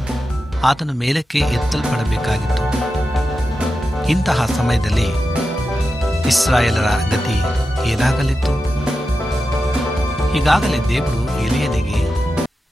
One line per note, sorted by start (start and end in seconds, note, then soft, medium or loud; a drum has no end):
0.00 0.27 C3 medium
0.08 0.30 C2 medium
0.08 0.30 C5 soft
0.08 0.30 A5 medium
0.08 snare medium
0.08 clap medium
0.08 closed hi-hat medium
0.08 tambourine medium
0.30 0.49 D2 medium
0.30 0.72 G5 soft
0.30 0.72 E6 medium
0.30 kick medium
0.30 closed hi-hat medium
0.30 tambourine soft
0.52 kick loud
0.52 crash medium
1.39 1.59 D2 loud
1.39 2.03 D3 medium
1.39 4.67 A3 medium
1.39 4.66 F#4 medium
1.39 4.44 A4 medium
1.39 1.64 A4 medium
1.39 1.64 C5 medium
1.39 4.67 C5 medium
1.39 1.64 D5 medium
1.39 1.64 F#5 medium
1.39 4.44 A5 loud
1.39 kick loud
1.39 crash loud
1.51 snare soft
1.61 kick medium
1.61 closed hi-hat medium
1.61 tambourine medium
1.72 1.82 D2 medium
1.72 snare soft
1.83 2.02 D3 medium
1.83 2.01 A4 medium
1.83 2.01 C5 medium
1.83 2.02 D5 medium
1.83 2.01 F#5 medium
1.83 snare loud
1.83 clap medium
1.83 closed hi-hat medium
1.83 tambourine medium
2.05 2.25 A1 medium
2.05 kick medium
2.05 closed hi-hat medium
2.05 tambourine medium
2.17 2.34 A4 medium
2.17 2.34 C5 medium
2.17 2.34 D5 medium
2.17 2.34 F#5 medium
2.17 snare soft
2.27 2.56 B1 medium
2.27 kick medium
2.27 closed hi-hat loud
2.27 tambourine medium
2.49 2.67 A4 medium
2.49 2.68 C5 medium
2.49 2.67 D5 medium
2.49 2.67 F#5 loud
2.49 kick medium
2.49 closed hi-hat medium
2.49 tambourine soft
2.60 2.79 C2 medium
2.72 snare loud
2.72 clap medium
2.72 closed hi-hat medium
2.72 tambourine medium
2.81 3.00 A4 medium
2.81 2.99 C5 medium
2.81 3.00 D5 medium
2.81 3.00 F#5 loud
2.94 3.04 D2 medium
2.94 kick loud
2.94 closed hi-hat medium
2.94 tambourine soft
3.04 3.14 C#2 medium
3.14 3.35 D2 loud
3.14 3.77 D3 medium
3.14 3.39 A4 medium
3.14 3.38 C5 medium
3.14 3.38 D5 medium
3.14 3.38 F#5 medium
3.14 kick loud
3.14 closed hi-hat medium
3.14 tambourine soft
3.28 snare soft
3.38 kick medium
3.38 closed hi-hat medium
3.38 tambourine medium
3.49 3.58 D2 loud
3.49 snare soft
3.59 3.78 E2 medium
3.59 3.77 A4 medium
3.59 3.77 C5 medium
3.59 3.77 D5 medium
3.59 3.77 E5 medium
3.59 snare loud
3.59 clap loud
3.59 closed hi-hat medium
3.59 tambourine medium
3.82 4.01 D2 medium
3.82 kick medium
3.82 closed hi-hat medium
3.82 tambourine medium
3.93 4.10 A4 medium
3.93 4.10 C5 medium
3.93 4.10 D5 medium
3.93 4.10 F#5 medium
3.93 snare soft
4.04 4.23 C2 medium
4.04 kick medium
4.04 closed hi-hat loud
4.04 tambourine medium
4.25 4.44 D2 medium
4.25 4.43 A4 medium
4.25 4.43 C5 medium
4.25 4.43 D5 medium
4.25 4.43 E5 medium
4.25 closed hi-hat medium
4.25 tambourine soft
4.37 closed hi-hat medium
4.47 4.67 D2 medium
4.47 4.91 C5 medium
4.47 4.91 C6 medium
4.47 snare loud
4.47 clap medium
4.47 closed hi-hat medium
4.47 tambourine medium
4.59 4.76 A4 medium
4.59 4.76 C5 medium
4.59 4.76 D5 medium
4.59 4.76 F#5 loud
4.70 4.89 D#2 medium
4.70 kick loud
4.70 closed hi-hat medium
4.70 tambourine soft
4.81 closed hi-hat soft
4.92 5.11 E2 loud
4.92 5.54 E3 medium
4.92 6.21 G3 medium
4.92 6.21 E4 medium
4.92 5.15 G4 medium
4.92 6.21 B4 medium
4.92 5.15 B4 medium
4.92 5.78 D5 medium
4.92 5.15 D5 medium
4.92 5.15 E5 medium
4.92 5.78 D6 medium
4.92 kick loud
4.92 closed hi-hat medium
4.92 tambourine soft
5.03 snare soft
5.14 kick loud
5.14 closed hi-hat medium
5.14 tambourine medium
5.25 5.34 E2 medium
5.35 5.54 E3 medium
5.35 5.53 G4 medium
5.35 5.53 B4 medium
5.35 5.53 D5 medium
5.35 5.53 E5 medium
5.35 snare loud
5.35 clap medium
5.35 closed hi-hat medium
5.35 tambourine medium
5.57 5.76 B1 medium
5.57 kick medium
5.57 closed hi-hat medium
5.57 tambourine medium
5.68 5.86 G4 medium
5.68 5.86 B4 medium
5.68 5.86 D5 medium
5.68 5.86 G5 medium
5.68 snare soft
5.79 6.08 D2 medium
5.79 6.44 E5 medium
5.79 6.45 E6 medium
5.79 kick medium
5.79 closed hi-hat loud
5.79 tambourine medium
6.01 6.19 G4 medium
6.01 6.19 B4 medium
6.01 6.19 D5 medium
6.01 6.19 E5 medium
6.01 kick medium
6.01 closed hi-hat medium
6.12 6.31 E2 medium
6.12 closed hi-hat medium
6.23 snare loud
6.23 clap medium
6.23 closed hi-hat medium
6.23 tambourine medium
6.35 6.46 G4 medium
6.35 6.46 B4 medium
6.35 6.46 D5 medium
6.35 6.46 E5 loud
6.44 6.55 E2 loud
6.44 7.08 E3 medium
6.44 8.18 B3 medium
6.44 6.99 C4 medium
6.44 8.18 G4 medium
6.44 6.99 G4 medium
6.44 6.99 B4 medium
6.44 8.17 D5 medium
6.44 6.99 E5 loud
6.44 7.96 F#5 medium
6.44 7.96 F#6 loud
6.44 kick loud
6.44 closed hi-hat medium
6.44 tambourine medium
6.55 6.65 D#2 medium
6.55 closed hi-hat medium
6.66 6.86 E2 loud
6.66 closed hi-hat loud
6.66 tambourine soft
6.79 snare soft
6.89 kick medium
6.89 closed hi-hat medium
6.89 tambourine medium
6.99 7.09 E2 loud
7.11 7.30 F#2 medium
7.11 7.29 G4 medium
7.11 7.29 B4 medium
7.11 7.29 C5 medium
7.11 7.29 G5 medium
7.11 snare loud
7.11 clap loud
7.11 closed hi-hat medium
7.11 tambourine medium
7.33 7.52 E2 loud
7.33 kick medium
7.33 closed hi-hat medium
7.33 tambourine medium
7.44 7.61 G4 medium
7.44 7.61 B4 medium
7.44 7.61 C5 medium
7.44 7.61 E5 medium
7.44 snare soft
7.55 7.77 C2 medium
7.55 kick medium
7.55 closed hi-hat loud
7.55 tambourine medium
7.76 7.96 D2 medium
7.76 7.95 G4 medium
7.76 7.95 B4 medium
7.76 7.95 C5 medium
7.76 7.95 E5 medium
7.76 closed hi-hat medium
7.87 closed hi-hat medium
7.98 8.18 C2 medium
7.98 8.43 E6 medium
7.98 snare loud
7.98 clap medium
7.98 closed hi-hat medium
7.98 tambourine medium
8.02 8.44 E5 medium
8.09 8.27 G4 medium
8.09 8.27 B4 medium
8.09 8.27 C5 medium
8.09 8.27 E5 loud
8.21 8.40 C#2 medium
8.21 kick loud
8.21 closed hi-hat medium
8.21 tambourine medium
8.42 8.62 D2 loud
8.42 9.05 D3 medium
8.42 11.68 A3 medium
8.42 8.66 F#4 medium
8.42 11.69 F#4 medium
8.42 8.66 A4 medium
8.42 8.66 C5 medium
8.42 11.69 C5 medium
8.42 8.66 D5 medium
8.42 11.24 D5 medium
8.42 11.25 D6 loud
8.42 kick loud
8.42 closed hi-hat medium
8.42 tambourine soft
8.64 kick medium
8.64 closed hi-hat medium
8.64 tambourine medium
8.75 8.85 D2 medium
8.75 snare soft
8.86 9.06 D3 loud
8.86 9.04 F#4 medium
8.86 9.04 A4 medium
8.86 9.04 C5 medium
8.86 9.04 D5 medium
8.86 snare loud
8.86 clap medium
8.86 closed hi-hat medium
8.86 tambourine medium
9.08 9.28 A1 loud
9.08 kick medium
9.08 closed hi-hat medium
9.08 tambourine soft
9.20 9.37 F#4 medium
9.20 9.37 A4 medium
9.20 9.37 C5 medium
9.20 9.37 E5 medium
9.20 snare soft
9.31 9.59 B1 medium
9.31 kick medium
9.31 closed hi-hat medium
9.31 tambourine medium
9.52 9.70 F#4 medium
9.52 9.70 A4 medium
9.52 9.70 C5 medium
9.52 9.70 D5 medium
9.52 kick medium
9.52 closed hi-hat medium
9.52 tambourine soft
9.63 9.73 C2 medium
9.63 closed hi-hat medium
9.74 9.97 D2 medium
9.74 snare loud
9.74 clap medium
9.74 closed hi-hat medium
9.74 tambourine medium
9.85 10.03 F#4 medium
9.85 10.03 A4 medium
9.85 10.03 C5 medium
9.85 10.03 D5 loud
9.96 10.16 E2 medium
9.96 kick loud
9.96 closed hi-hat medium
9.96 tambourine soft
10.07 closed hi-hat medium
10.18 10.37 D2 loud
10.18 10.81 D3 medium
10.18 10.42 F#4 medium
10.18 10.42 A4 medium
10.18 10.42 C5 medium
10.18 10.42 D5 loud
10.18 kick loud
10.18 closed hi-hat medium
10.40 kick medium
10.40 closed hi-hat medium
10.40 tambourine medium
10.51 10.61 D2 medium
10.51 snare soft
10.62 10.81 C2 loud
10.62 10.80 F#4 medium
10.62 10.79 A4 medium
10.62 10.80 C5 medium
10.62 10.80 D5 medium
10.62 snare loud
10.62 clap loud
10.62 closed hi-hat medium
10.62 tambourine medium
10.84 11.03 B1 medium
10.84 kick medium
10.84 closed hi-hat medium
10.84 tambourine soft
10.95 11.13 F#4 medium
10.95 11.13 A4 medium
10.95 11.13 C5 medium
10.95 11.13 E5 medium
10.95 snare soft
11.06 11.25 C2 loud
11.06 kick medium
11.06 closed hi-hat loud
11.06 tambourine medium
11.27 11.47 B1 medium
11.27 11.45 F#4 medium
11.27 11.45 A4 medium
11.27 11.45 C5 medium
11.27 11.94 C5 medium
11.27 11.45 E5 loud
11.27 11.94 C6 medium
11.27 closed hi-hat medium
11.27 tambourine soft
11.39 closed hi-hat medium
11.49 11.68 D2 medium
11.49 snare loud
11.49 clap medium
11.49 closed hi-hat medium
11.49 tambourine medium
11.61 11.78 F#4 medium
11.61 11.78 A4 medium
11.61 11.78 C5 medium
11.61 11.78 D5 loud
11.72 11.91 D#2 medium
11.72 kick loud
11.72 closed hi-hat medium
11.72 tambourine soft
11.93 12.12 E2 loud
11.93 12.46 E3 medium
11.93 12.46 G3 medium
11.93 12.16 E4 medium
11.93 12.46 E4 medium
11.93 12.16 G4 medium
11.93 12.17 B4 medium
11.93 12.46 B4 medium
11.93 12.46 B4 loud
11.93 12.16 D5 medium
11.93 12.46 B5 loud
11.93 kick loud
11.93 closed hi-hat medium
12.05 snare soft
12.15 kick medium
12.15 closed hi-hat medium
12.15 tambourine medium
12.26 12.36 E2 loud
12.37 12.46 E3 loud
12.37 12.46 E4 medium
12.37 12.46 G4 medium
12.37 12.46 B4 medium
12.37 12.46 D5 medium
12.37 snare loud
12.37 clap loud
12.37 closed hi-hat medium
12.37 tambourine medium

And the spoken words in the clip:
ಆತನು ಮೇಲಕ್ಕೆ ಎತ್ತಲ್ಪಡಬೇಕಾಗಿತ್ತು. ಇಂತಹ ಸಮಯದಲ್ಲಿ ಇಸ್ರಾಯೇಲರ ಗತಿ ಏನಾಗಲಿತ್ತು? ಈಗಾಗಲೇ ದೇವರು ಎಲಿಯನಿಗೆ,